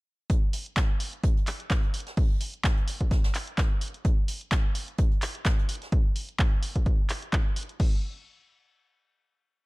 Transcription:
0.30 kick loud
0.30 closed hi-hat medium
0.53 closed hi-hat medium
0.53 open hi-hat loud
0.66 closed hi-hat medium
0.76 kick loud
0.76 snare loud
0.76 clap loud
0.76 closed hi-hat medium
0.76 closed hi-hat soft
1.00 closed hi-hat medium
1.00 open hi-hat loud
1.13 closed hi-hat medium
1.23 kick loud
1.23 closed hi-hat medium
1.37 closed hi-hat soft
1.47 clap medium
1.47 closed hi-hat medium
1.47 open hi-hat loud
1.60 closed hi-hat medium
1.70 kick loud
1.70 snare loud
1.70 clap loud
1.70 closed hi-hat medium
1.83 closed hi-hat soft
1.94 closed hi-hat medium
1.94 open hi-hat loud
2.00 closed hi-hat medium
2.07 snare soft
2.07 closed hi-hat medium
2.17 kick loud
2.17 closed hi-hat medium
2.17 open hi-hat medium
2.41 closed hi-hat medium
2.41 open hi-hat loud
2.54 closed hi-hat medium
2.64 kick loud
2.64 snare loud
2.64 clap loud
2.64 closed hi-hat soft
2.64 closed hi-hat medium
2.77 closed hi-hat soft
2.88 closed hi-hat medium
2.88 open hi-hat loud
3.01 kick medium
3.01 closed hi-hat medium
3.11 kick loud
3.11 snare loud
3.11 closed hi-hat medium
3.24 snare loud
3.24 closed hi-hat medium
3.34 clap medium
3.34 closed hi-hat medium
3.34 open hi-hat loud
3.47 closed hi-hat medium
3.58 kick loud
3.58 snare loud
3.58 clap loud
3.58 closed hi-hat medium
3.81 closed hi-hat medium
3.81 open hi-hat loud
3.88 closed hi-hat medium
3.94 closed hi-hat medium
4.05 kick loud
4.05 closed hi-hat medium
4.28 closed hi-hat medium
4.28 open hi-hat loud
4.41 closed hi-hat medium
4.51 kick loud
4.51 snare loud
4.51 clap loud
4.51 closed hi-hat loud
4.51 closed hi-hat soft
4.75 closed hi-hat medium
4.75 open hi-hat loud
4.88 closed hi-hat soft
4.98 kick loud
4.98 closed hi-hat medium
5.11 closed hi-hat soft
5.22 clap medium
5.22 closed hi-hat medium
5.22 open hi-hat loud
5.35 closed hi-hat medium
5.45 kick loud
5.45 snare loud
5.45 clap loud
5.45 closed hi-hat medium
5.59 closed hi-hat soft
5.69 closed hi-hat medium
5.69 open hi-hat loud
5.75 closed hi-hat medium
5.82 snare soft
5.82 closed hi-hat medium
5.92 kick loud
5.92 closed hi-hat medium
6.16 open hi-hat loud
6.29 closed hi-hat medium
6.39 kick loud
6.39 clap loud
6.39 closed hi-hat soft
6.63 open hi-hat loud
6.76 kick medium
6.76 closed hi-hat medium
6.86 kick loud
6.86 closed hi-hat medium
7.09 clap medium
7.09 open hi-hat loud
7.22 closed hi-hat medium
7.33 kick loud
7.33 clap loud
7.33 closed hi-hat medium
7.56 open hi-hat loud
7.63 closed hi-hat medium
7.69 closed hi-hat medium
7.80 kick loud
7.80 crash medium

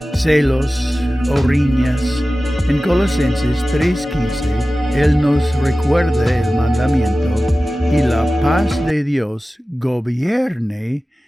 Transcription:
0.00 5.02 B3 medium
0.00 1.51 E4 loud
0.00 0.14 A4 medium
0.00 0.14 D5 medium
0.00 0.14 F#5 loud
0.00 cabasa medium
0.14 0.29 B1 loud
0.14 kick loud
0.14 cabasa medium
0.42 1.33 B1 loud
0.42 7.01 D4 medium
0.42 8.90 A4 medium
0.62 cabasa medium
0.75 cabasa medium
0.92 cabasa soft
1.07 5.03 C#5 medium
1.24 cabasa medium
1.36 1.64 E2 medium
1.36 kick loud
1.36 cross-stick loud
1.36 cabasa medium
1.54 cabasa soft
1.67 2.56 B1 medium
1.85 cabasa medium
1.98 8.90 F#5 medium
1.98 cabasa medium
2.15 cabasa soft
2.45 cabasa medium
2.59 2.74 B1 loud
2.59 kick loud
2.59 cabasa medium
2.89 3.79 B1 loud
3.08 cabasa medium
3.20 cabasa medium
3.38 cabasa soft
3.68 cabasa medium
3.81 kick loud
3.81 cross-stick medium
3.81 cabasa medium
3.99 cabasa soft
4.12 4.39 F#1 medium
4.29 cabasa medium
4.42 4.92 B1 medium
4.42 cabasa medium
4.60 cabasa soft
4.91 5.02 A1 loud
4.91 cabasa medium
5.03 5.19 D2 loud
5.03 8.90 B3 medium
5.03 kick loud
5.03 cabasa medium
5.34 6.24 D2 loud
5.46 8.90 E4 medium
5.52 cabasa medium
5.65 cabasa medium
5.82 cabasa soft
6.14 cabasa medium
6.26 6.54 F#2 medium
6.26 8.90 D5 medium
6.26 kick loud
6.26 cross-stick medium
6.26 cabasa medium
6.44 cabasa soft
6.57 7.46 D2 medium
6.74 cabasa medium
6.88 cabasa medium
7.05 cabasa soft
7.37 cabasa medium
7.48 7.64 D2 loud
7.48 kick loud
7.48 cabasa medium
7.67 cabasa medium
7.79 8.68 D2 medium
7.98 cabasa medium
8.10 cabasa medium
8.27 cabasa soft
8.58 cabasa medium
8.70 kick loud
8.70 cross-stick medium
8.70 cabasa medium

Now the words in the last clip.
celos o riñas. En Colosenses 3:15, Él nos recuerda el mandamiento y la paz de Dios gobierne